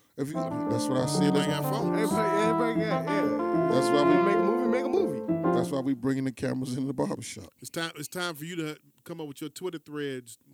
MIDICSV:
0, 0, Header, 1, 3, 480
1, 0, Start_track
1, 0, Key_signature, -1, "major"
1, 0, Tempo, 318302
1, 516, Time_signature, 4, 2, 24, 8
1, 12109, End_track
2, 0, Start_track
2, 0, Title_t, "Grand piano"
2, 0, Program_c, 0, 0
2, 506, Note_on_c, 0, 52, 66
2, 516, Note_on_c, 0, 64, 71
2, 520, Note_on_c, 0, 76, 64
2, 905, Note_off_c, 0, 52, 0
2, 911, Note_off_c, 0, 64, 0
2, 913, Note_off_c, 0, 76, 0
2, 999, Note_on_c, 0, 57, 61
2, 999, Note_on_c, 0, 69, 62
2, 1006, Note_on_c, 0, 72, 65
2, 1393, Note_off_c, 0, 57, 0
2, 1393, Note_off_c, 0, 69, 0
2, 1397, Note_off_c, 0, 72, 0
2, 1483, Note_on_c, 0, 50, 74
2, 1485, Note_on_c, 0, 62, 74
2, 1489, Note_on_c, 0, 74, 75
2, 1679, Note_off_c, 0, 50, 0
2, 1680, Note_off_c, 0, 62, 0
2, 1682, Note_off_c, 0, 74, 0
2, 1718, Note_on_c, 0, 54, 71
2, 1725, Note_on_c, 0, 69, 67
2, 1727, Note_on_c, 0, 66, 72
2, 2114, Note_off_c, 0, 54, 0
2, 2118, Note_off_c, 0, 69, 0
2, 2119, Note_off_c, 0, 66, 0
2, 2211, Note_on_c, 0, 50, 80
2, 2219, Note_on_c, 0, 62, 78
2, 2219, Note_on_c, 0, 74, 79
2, 2602, Note_off_c, 0, 50, 0
2, 2607, Note_off_c, 0, 62, 0
2, 2607, Note_off_c, 0, 74, 0
2, 2691, Note_on_c, 0, 53, 66
2, 2700, Note_on_c, 0, 65, 69
2, 2700, Note_on_c, 0, 67, 68
2, 3084, Note_off_c, 0, 53, 0
2, 3089, Note_off_c, 0, 65, 0
2, 3089, Note_off_c, 0, 67, 0
2, 3176, Note_on_c, 0, 64, 64
2, 3177, Note_on_c, 0, 52, 69
2, 3178, Note_on_c, 0, 66, 69
2, 3567, Note_off_c, 0, 64, 0
2, 3568, Note_off_c, 0, 52, 0
2, 3569, Note_off_c, 0, 66, 0
2, 3658, Note_on_c, 0, 52, 76
2, 3659, Note_on_c, 0, 64, 69
2, 3661, Note_on_c, 0, 66, 67
2, 4049, Note_off_c, 0, 52, 0
2, 4050, Note_off_c, 0, 64, 0
2, 4051, Note_off_c, 0, 66, 0
2, 4148, Note_on_c, 0, 52, 80
2, 4151, Note_on_c, 0, 76, 82
2, 4152, Note_on_c, 0, 64, 80
2, 4338, Note_off_c, 0, 52, 0
2, 4340, Note_off_c, 0, 76, 0
2, 4341, Note_off_c, 0, 64, 0
2, 4367, Note_on_c, 0, 52, 71
2, 4372, Note_on_c, 0, 64, 71
2, 4378, Note_on_c, 0, 76, 70
2, 4763, Note_off_c, 0, 52, 0
2, 4767, Note_off_c, 0, 64, 0
2, 4770, Note_off_c, 0, 76, 0
2, 4858, Note_on_c, 0, 57, 65
2, 4864, Note_on_c, 0, 72, 69
2, 4868, Note_on_c, 0, 69, 67
2, 5251, Note_off_c, 0, 57, 0
2, 5254, Note_off_c, 0, 72, 0
2, 5257, Note_off_c, 0, 69, 0
2, 5325, Note_on_c, 0, 52, 82
2, 5333, Note_on_c, 0, 64, 76
2, 5342, Note_on_c, 0, 76, 78
2, 5526, Note_off_c, 0, 52, 0
2, 5531, Note_off_c, 0, 64, 0
2, 5536, Note_off_c, 0, 76, 0
2, 5575, Note_on_c, 0, 57, 73
2, 5580, Note_on_c, 0, 69, 73
2, 5592, Note_on_c, 0, 72, 75
2, 5969, Note_off_c, 0, 57, 0
2, 5972, Note_off_c, 0, 69, 0
2, 5979, Note_off_c, 0, 72, 0
2, 6056, Note_on_c, 0, 53, 77
2, 6067, Note_on_c, 0, 65, 78
2, 6072, Note_on_c, 0, 76, 80
2, 6450, Note_off_c, 0, 53, 0
2, 6456, Note_off_c, 0, 65, 0
2, 6459, Note_off_c, 0, 76, 0
2, 6538, Note_on_c, 0, 57, 67
2, 6547, Note_on_c, 0, 72, 72
2, 6551, Note_on_c, 0, 69, 70
2, 6931, Note_off_c, 0, 57, 0
2, 6936, Note_off_c, 0, 72, 0
2, 6938, Note_off_c, 0, 69, 0
2, 7016, Note_on_c, 0, 57, 64
2, 7021, Note_on_c, 0, 69, 66
2, 7027, Note_on_c, 0, 72, 67
2, 7409, Note_off_c, 0, 57, 0
2, 7412, Note_off_c, 0, 69, 0
2, 7415, Note_off_c, 0, 72, 0
2, 7487, Note_on_c, 0, 57, 70
2, 7492, Note_on_c, 0, 69, 72
2, 7500, Note_on_c, 0, 72, 72
2, 7883, Note_off_c, 0, 57, 0
2, 7886, Note_off_c, 0, 69, 0
2, 7891, Note_off_c, 0, 72, 0
2, 7963, Note_on_c, 0, 52, 75
2, 7967, Note_on_c, 0, 64, 75
2, 7972, Note_on_c, 0, 76, 78
2, 8164, Note_off_c, 0, 52, 0
2, 8166, Note_off_c, 0, 64, 0
2, 8169, Note_off_c, 0, 76, 0
2, 8193, Note_on_c, 0, 53, 80
2, 8197, Note_on_c, 0, 64, 74
2, 8198, Note_on_c, 0, 62, 78
2, 8200, Note_on_c, 0, 60, 78
2, 8206, Note_on_c, 0, 65, 73
2, 8207, Note_on_c, 0, 67, 89
2, 8424, Note_off_c, 0, 53, 0
2, 8427, Note_off_c, 0, 62, 0
2, 8427, Note_off_c, 0, 64, 0
2, 8429, Note_off_c, 0, 60, 0
2, 8432, Note_off_c, 0, 65, 0
2, 8432, Note_off_c, 0, 67, 0
2, 12109, End_track
3, 0, Start_track
3, 0, Title_t, "Trombone"
3, 0, Program_c, 1, 57
3, 526, Note_on_c, 1, 60, 82
3, 745, Note_off_c, 1, 60, 0
3, 764, Note_on_c, 1, 62, 82
3, 1514, Note_on_c, 1, 63, 86
3, 1537, Note_off_c, 1, 62, 0
3, 2460, Note_off_c, 1, 63, 0
3, 2468, Note_on_c, 1, 60, 88
3, 2723, Note_on_c, 1, 62, 91
3, 2746, Note_off_c, 1, 60, 0
3, 3186, Note_on_c, 1, 64, 104
3, 3209, Note_off_c, 1, 62, 0
3, 4140, Note_off_c, 1, 64, 0
3, 4385, Note_on_c, 1, 60, 93
3, 4490, Note_off_c, 1, 60, 0
3, 4629, Note_on_c, 1, 62, 96
3, 5069, Note_off_c, 1, 62, 0
3, 5114, Note_on_c, 1, 65, 106
3, 7684, Note_off_c, 1, 65, 0
3, 8205, Note_on_c, 1, 65, 88
3, 8431, Note_off_c, 1, 65, 0
3, 12109, End_track
0, 0, End_of_file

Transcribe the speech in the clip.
If you, that's what I said. Everybody That's, got phones. Everybody, everybody got yeah. That's you why we- want to make a movie. Make a movie. that's why we bringing the cameras in the barbershop. It's time. It's time for you to come up with your Twitter threads,